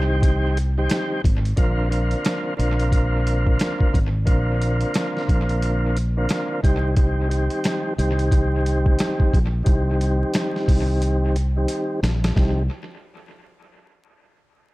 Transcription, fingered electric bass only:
Already playing: C2
1.24 G#1
1.58 A#1
2.59 A#1
3.94 G#1
4.27 A#1
5.29 A#1
6.64 C2
7.98 C2
9.33 A#1
9.67 C2
10.68 C2
12.03 A#1
12.36 C2

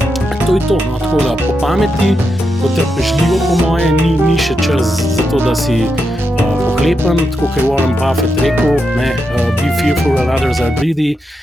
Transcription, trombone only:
0.01 C4
0.40 F4
0.60 D#4
1.00 D#4
1.40 C#4
2.00 B3
2.60 C4
2.80 C#4
3.00 E4
3.19 F4
3.38 F#4
3.59 G#4
3.79 A#4
3.99 A4
4.19 G4
4.39 F4
4.58 D4
4.79 D#4
4.99 G3
5.19 C4
5.40 D#4
5.59 D4
5.78 C4
5.99 A#3
6.18 B3

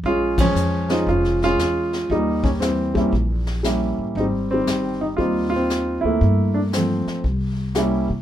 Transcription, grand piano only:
0.06 G#3 C#4 F4
0.40 F3 G#3 C#4
0.89 G#3 C#4 D#4 F4 C5
1.09 G#3 C#4 F4
1.44 G#3 C#4 F4
2.11 G3 A#3 D#4
2.44 C#4
2.60 E3 G3 C4
2.94 G3 A#3 C#4 E4
3.63 G3 A#3 C#4 E4
4.17 G3 C4 D#4
4.51 D#3 G3 C4
5.01 D#4
5.17 G3 A#3 C4 D#4 F4
5.50 F4
5.56 C4
6.01 E4
6.05 A3 A#3
6.54 D4
6.73 F3 A3 C4
7.76 G3 A#3 C#4 E4

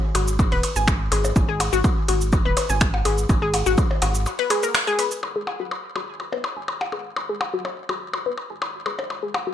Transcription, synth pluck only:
0.15 F#4
0.52 B4
0.76 G#5
1.12 G#4
1.49 G#4
1.73 F#4
2.08 F#4
2.45 B4
2.70 G#5
3.05 G#4
3.42 G#4
3.66 F#4
4.02 F#4
4.39 B4
4.50 G#4
4.63 A#4
4.87 G#4
4.99 B4
5.36 G#4
5.60 F#4
5.96 F#4
6.32 B4
6.57 G#5
6.92 G#4
7.29 G#4
7.54 F#4
7.89 F#4
8.26 B4
8.50 G#5
8.86 G#4
9.23 G#4
9.47 F#4

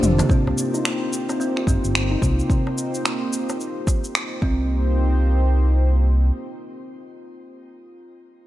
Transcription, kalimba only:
0.19 A#3
0.29 C4
0.74 D#4
0.85 A#3
1.29 C4
1.40 C4
1.56 F4
1.68 C4
2.11 D#4
2.22 A#3
4.43 C4

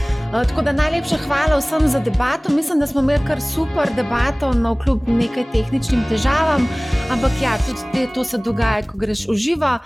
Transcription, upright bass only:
0.09 A#1
0.44 D#2
1.80 A#1
3.03 G#1
3.17 C#2
4.06 muted upright bass stroke
4.20 C#2
5.08 A#1
5.55 A#1
5.90 D#2
7.26 A#1
8.49 G#1
8.62 C#2

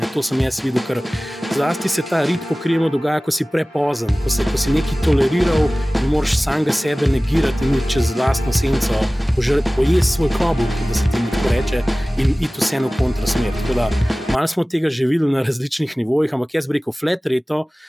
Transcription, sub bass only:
4.09 G1
4.65 F1
5.02 D2
5.39 G1
5.58 G1
6.14 F1
7.06 G1
7.62 F1
7.99 D2
8.36 G1
8.55 G1
9.10 F1
9.65 G1
9.84 D2
10.02 F1
10.58 D#1
10.95 C2
11.32 F1
11.50 F1
12.06 D#1
12.99 F1
13.54 D#1
13.91 C2
14.28 F1

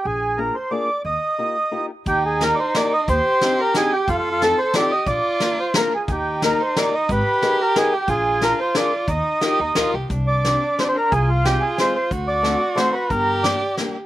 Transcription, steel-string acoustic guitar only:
0.38 A#3 D4 F4 G#4
0.71 A#3 D4 F4 G#4
1.38 A#3 D#4 F4 G4
1.71 A#3 D#4 F4 G4
2.41 A#3 D#4 G4 A#4
2.75 A#3 D#4 G4 A#4
3.42 C4 D4 D#4 G4
3.74 C4 D4 D#4 G4
4.42 C4 D#4 F4 A4
4.74 C4 D#4 F4 A4
5.40 A#3 D4 F4 A#4
5.76 A#3 D4 F4 A#4
6.43 A#3 D#4 G4 A#4
6.76 A#3 D#4 G4 A#4
7.42 B3 D#4 G#4 A#4
7.75 B3 D#4 G#4 A#4
8.42 D4 F4 G#4 A#4
8.75 D4 F4 G#4 A#4
9.41 D#4 F4 G4 A#4
9.76 D#4 F4 G4 A#4
10.46 C4 D4 G4 C5
10.79 C4 D4 G4 C5
11.45 G#3 C4 F4 G#4
11.79 G#3 C4 F4 G#4
12.42 A3 C4 D4 F#4
12.75 A3 C4 D4 F#4
13.44 G3 A#3 D4 G4
13.79 G3 A#3 D4 G4

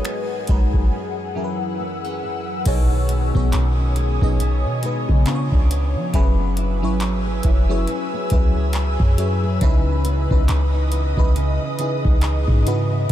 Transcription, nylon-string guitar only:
Already playing: G#2 F#3 D#4
0.05 B3
0.48 F#3
0.92 F#2
1.35 E3
1.79 B3
2.04 C#4
2.23 E3
2.66 B2
2.91 D#3
3.10 G#3
3.35 C#4
3.53 D#3
3.78 C#4
3.97 G#3
4.22 C#4
4.40 B2
4.66 D#3
4.84 G#3
5.09 C#4
5.27 C#3
5.52 D4
5.71 B3
6.14 F#3
6.39 B3
6.58 E4
6.83 G#4
7.01 B3
7.26 G#4
7.44 E4
7.70 G#4
7.88 F#3
8.13 B3
8.31 E4
8.56 G#4
8.75 B3
9.00 G#4
9.18 E4
9.43 G#4
9.61 C#3
9.87 E3
10.05 B3
10.30 D#4
10.48 E3
10.74 D#4
10.92 B3
11.17 D#4
11.36 C#3
11.61 E3
11.79 B3
12.04 D#4
12.22 E3
12.48 D#4
12.66 C#3
12.91 E4

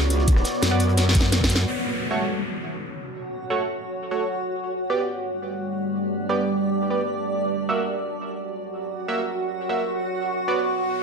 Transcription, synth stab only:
0.71 B3 F#4 D5
2.11 A3 F#4 C#5
3.50 A3 F#4 C#5
4.11 A3 F#4 C#5
4.90 B3 G4 D5
6.29 B3 G4 D5
6.90 B3 G4 D5
7.69 A#3 F#4 E5
9.08 A#3 F#4 E5
9.69 A#3 F#4 E5
10.48 B3 F#4 D5

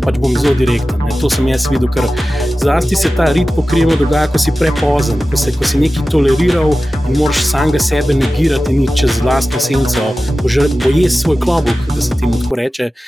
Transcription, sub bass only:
0.24 B1
0.35 B1
0.67 B1
0.79 B1
1.10 B1
1.22 B1
1.54 B1
1.65 B1
1.97 B1
2.08 B1
2.40 B1
2.51 B1
2.83 B1
2.94 B1
3.26 B1
3.38 B1
3.69 B1
3.81 B1
4.13 B1
4.24 B1
4.56 B1
4.67 B1
4.99 B1
5.10 B1
5.42 B1
5.53 B1
5.85 B1
5.97 B1
6.28 B1
6.40 B1
6.72 B1
6.83 B1
7.15 B1
7.26 B1
7.58 B1
7.69 B1
8.01 B1
8.12 B1
8.44 B1
8.55 B1
8.87 B1
8.99 B1
9.31 B1
9.42 B1
9.74 B1
9.85 B1
10.17 B1
10.28 B1
10.60 B1
10.71 B1
11.03 B1
11.15 B1
11.47 B1
11.58 B1
11.90 B1
12.01 B1
12.33 B1
12.44 B1

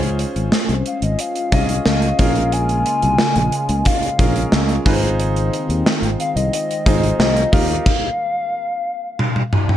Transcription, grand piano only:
Already playing: C#4 F4 G#4 C5
1.52 C#4 F4 G#4 D#5
2.19 C#4 F4 G#4 A#4
4.19 C#4 F4 G#4 A#4
4.85 D#4 F4 G#4 B4
4.93 C5
6.86 D#4 F4 G#4 C5
7.52 D#4 F4 G4 A#4

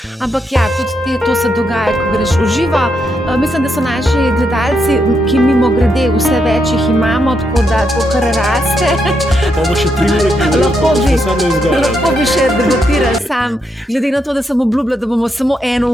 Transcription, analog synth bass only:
0.56 F2
2.31 F2
4.06 D#2
5.81 D#2
7.56 C#2
9.31 C#2
11.07 C2
12.82 C2

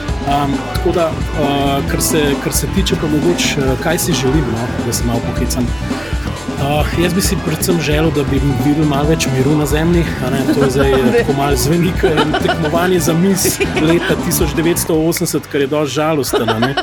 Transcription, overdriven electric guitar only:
0.08 E3
0.31 B3
0.53 D4
0.88 D3
1.20 D4
1.65 A3
1.78 D4
1.88 E3
2.10 B3
2.33 D4
2.68 D3
3.00 D4
3.45 A3
3.57 D4
3.67 E3
3.89 B3
4.12 D4
4.47 D3
4.79 D4
5.23 A3
5.36 D4
5.46 E3
5.68 B3
5.90 D4
6.25 D3
6.58 D4
6.80 A3
6.93 E3
7.03 D4
7.15 G#3
7.25 E3
7.47 B3
7.70 D4
8.05 D3
8.37 D4
8.82 A3
8.95 D4
9.04 E3
9.27 B3
9.49 D4
9.84 D3
10.16 D4
10.61 A3
10.73 D4
10.83 E3
11.06 B3
11.28 D4
11.63 D3
11.95 D4
12.40 A3
12.52 D4
12.62 E3
12.85 B3
13.07 D4
13.42 D3
13.74 B3
13.87 D3
13.97 E3
14.19 A3
14.32 D3
14.41 E3
14.64 B3

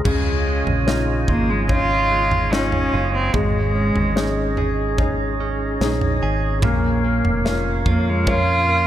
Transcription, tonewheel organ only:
0.06 F4 C#5 D#5 G#5
3.33 G#4 C#5
6.63 A#4 F5

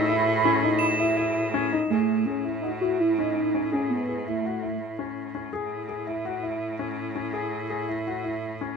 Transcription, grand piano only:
0.09 E4
0.45 C#4
0.63 D#4
1.00 E4
1.17 E4
1.54 C#4
1.73 D#4
1.91 G#4
2.27 G#4
2.45 E4
2.63 F#4
2.82 E4
3.18 C#4
3.54 C#4
3.72 G#4
4.09 G#4
4.27 E4
4.45 F#4
4.62 E4
4.99 C#4
5.35 C#4
5.53 G#4
5.89 G#4
6.07 E4
6.25 F#4
6.43 E4
6.79 C#4
7.15 C#4
7.33 G#4
7.70 G#4
7.89 E4
8.07 F#4
8.24 E4
8.61 C#4

